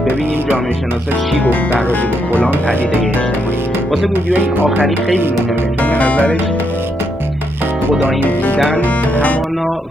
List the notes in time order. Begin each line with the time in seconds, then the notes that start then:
Already playing: A1
0.10 A2, high bongo, high conga, high timbale, long guiro
0.20 F#3 B3 C#4 E4
0.30 C#3, high bongo, high conga
0.50 high bongo, high conga, high timbale, low timbale, short guiro
0.70 E2, high bongo, high conga, short guiro
0.91 high bongo, high conga, high timbale, long guiro
1.11 F#3 A3 B3 C#4 E4, high conga, high timbale
1.31 C2 G#3, high bongo, low bongo, high conga, low timbale, short guiro
1.41 F#3 B3 C#4 E4
1.52 F3, high conga, high timbale, short guiro
1.72 F#3 A#3 C4 D#4, high bongo, high timbale, long guiro
1.92 F#3 G#3 A#3 C4 D#4, high bongo, high conga
2.13 F3, high bongo, high conga, high timbale, low timbale, short guiro
2.22 F#3 A#3 C4 D#4
2.33 F2 D3, high bongo, high conga, high timbale, short guiro
2.53 D#3 G3 A3 C4 D#4, high bongo, high conga, low conga, high timbale, long guiro
2.63 G3 A3 C4 D#4
2.73 high bongo, high conga, low conga
2.94 A#1 D3, low bongo, high conga, high timbale, low timbale, short guiro
3.14 B2 G3 A3 C4 D#4, low bongo, high conga, high timbale, short guiro
3.34 C3, high bongo, high conga, high timbale, long guiro
3.44 G#3 A#3 C4 F4
3.55 high bongo, high conga
3.74 high bongo, high conga, high timbale, low timbale, short guiro
3.95 F2, high bongo, high conga, short guiro
4.15 high bongo, high conga, high timbale, long guiro
4.36 G#3 C4 C#4 F4, high bongo, high conga, high timbale
4.56 G2, high bongo, low bongo, high conga, low timbale, short guiro
4.66 G#3 C4 C#4 F4
4.76 high conga, high timbale, short guiro
4.96 A3 A#3 D4 F4, high bongo, high conga, high timbale, long guiro
5.17 A3 A#3 D4 F4, high bongo, high conga
5.38 high bongo, high conga, high timbale, low timbale, short guiro
5.47 A3 A#3 D4 F4
5.57 C2, high bongo, high conga, high timbale, short guiro
5.78 A3 A#3 D4 E4, high bongo, high conga, low conga, high timbale, long guiro
5.88 A3 A#3 D4 E4
5.99 C4, high bongo, high conga, low conga
6.18 F2 A#3, high bongo, low bongo, high conga, high timbale, low timbale, short guiro
6.33 A3
6.39 A3 A#3 D4 E4, high conga, high timbale, short guiro
6.47 E3
6.59 high bongo, high conga, high timbale, long guiro
6.69 G3 A3 C4 E4
6.80 high bongo, high conga
6.99 high bongo, high conga, high timbale, low timbale, short guiro
7.20 D2, high bongo, high conga, short guiro
7.41 high bongo, high conga, high timbale, long guiro
7.60 F#3 A3 C4 D#4, high bongo, high conga, high timbale
7.81 G1, high bongo, low bongo, high conga, low timbale, short guiro
7.91 F#3 A3 C4 D#4
8.02 high conga, high timbale, short guiro
8.22 F3 A3 A#3 D4, high bongo, high timbale, long guiro
8.42 F3 G3 A3 A#3 D4, high bongo, high conga
8.63 A3, high bongo, high conga, high timbale, low timbale, short guiro
8.73 F3 A3 A#3 D4
8.82 C2 A#3, high bongo, high conga, high timbale, short guiro
9.02 E3 G3 A3 A#3 D4, high bongo, high conga, low conga, high timbale, long guiro
9.12 E3 G3 A#3 D4
9.24 C4, high bongo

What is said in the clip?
ببینیم جامعه شناسا چی گفتن راجع به فلان پدیده اجتماعی. واسه بودیو این آخری خیلی مهمه چون به نظرش خدایین بودن همانا